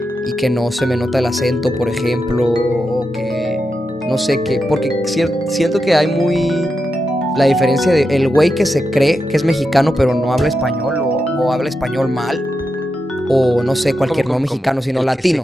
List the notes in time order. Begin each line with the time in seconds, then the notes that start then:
Already playing: C#3 F#4
0.02 G#4
0.10 G#4
0.15 G#3 G#4
0.25 G#4
0.32 G#4
0.39 G#4
0.47 B3
0.78 F#2 F#4
0.93 B3
1.08 E4
1.23 B3
1.38 C#3 G#4
1.52 E4
1.67 C#3 A4
1.74 A4
1.81 B3 A4
1.91 A4
1.97 E4 A4
2.06 A4
2.13 B3 A4
2.22 A4
2.27 C#3 A4
2.38 E4 A4
2.46 A4
2.56 B2 B4
2.72 A3
2.88 D#4
3.02 A4
3.15 A3 C#5
3.30 D#4 D#5
3.45 F#3 C#5
3.59 A3
3.72 D#4
3.89 A4
4.01 A3 D#5
4.17 D#4
4.32 A2 A4
4.47 G3 B4
4.61 D4 D5
4.76 G4 C5
4.90 G3 B4
5.05 D4
5.19 E3 C5
5.27 C5
5.33 G3 C5
5.41 C5
5.48 D4 C5
5.57 C5
5.63 G4 C5
5.73 C5
5.77 G3 C5
5.88 D4 C5
5.97 C5
6.05 D3 D5
6.13 D5
6.20 F#3 D5
6.28 D5
6.36 B3 D5
6.43 D5
6.50 F#4 D5
6.56 D5
6.63 F#3 D5
6.70 D5
6.78 B3 D5
6.84 D5
6.93 F#3 E5
7.08 B3 F#5
7.21 F#3 A5
7.35 F#4 G#5
7.49 F#3 F#5
7.64 B3 B4
7.78 F#2 F#4
7.93 G#3
8.06 E4
8.22 G#3
8.35 C#3 G#4
8.50 E4 B4
8.65 C#3 A4
8.72 A4
8.79 G#3 A4
8.86 A4
8.93 E4 A4
9.00 A4
9.06 G#3 A4
9.14 A4
9.20 C#3 A4
9.28 A4
9.35 E4 A4
9.43 A4
9.50 C#3 C#5
9.65 B3
9.80 D#4
9.95 B4
10.09 B3 D#5
10.24 D#4
10.38 G#3 E5
10.45 E5
10.52 B3 E5
10.59 E5
10.67 D#4 E5
10.74 E5
10.80 B4 E5
10.88 E5
10.96 B3 E5
11.03 E5
11.11 D#4 E5
11.19 E5
11.27 D3 E4
11.42 F#3
11.56 C#4
11.72 F#3
11.87 C#4 F#4
12.02 F#3 A4
12.17 C#4 G#4
12.24 G#4
12.31 F#3 G#4
12.38 G#4
12.45 C#4 G#4
12.53 G#4
12.59 G#4
12.64 F#3 G#4
12.74 G#4
12.79 C#4 G#4
12.94 F#3 E4
13.10 F#2 F#4
13.19 F#4
13.25 G#3 F#4
13.35 F#4
13.41 C#4 F#4
13.51 F#4
13.58 G#3 F#4
13.66 F#4
13.73 C#3 F#4
13.82 F#4
13.89 C#4 F#4
13.98 F#4
14.06 C#3
14.22 G#3